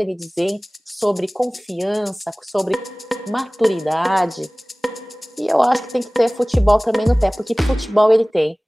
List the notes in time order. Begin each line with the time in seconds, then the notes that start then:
0.22 shaker
0.37 shaker
0.48 shaker
0.63 shaker
0.74 shaker
0.89 shaker
1.01 shaker
1.16 shaker
1.28 shaker
1.42 shaker
1.54 shaker
1.68 shaker
1.80 shaker
1.94 shaker
2.06 shaker
2.20 shaker
2.33 shaker
2.48 shaker
2.59 shaker
2.73 cross-stick, shaker
2.85 shaker
3.00 shaker
3.11 cross-stick, shaker
3.27 shaker
3.39 shaker
3.53 shaker
3.64 cross-stick, shaker
3.79 shaker
3.91 shaker
4.05 cross-stick, shaker
4.17 shaker
4.31 shaker
4.43 shaker
4.58 shaker
4.69 shaker
4.84 cross-stick, shaker
4.96 shaker
5.10 shaker
5.22 shaker
5.37 shaker
5.49 shaker
5.64 shaker
5.75 cross-stick, shaker
5.89 shaker
6.02 shaker
6.15 cross-stick, shaker
6.27 shaker
6.41 shaker
6.54 kick, shaker
6.69 shaker
6.80 shaker
6.94 cross-stick, shaker
7.06 kick, shaker
7.21 shaker
7.33 shaker
7.47 shaker
7.59 kick, snare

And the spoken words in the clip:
ele dizer sobre confiança, sobre maturidade. E eu acho que tem que ter futebol também no pé, porque futebol ele tem,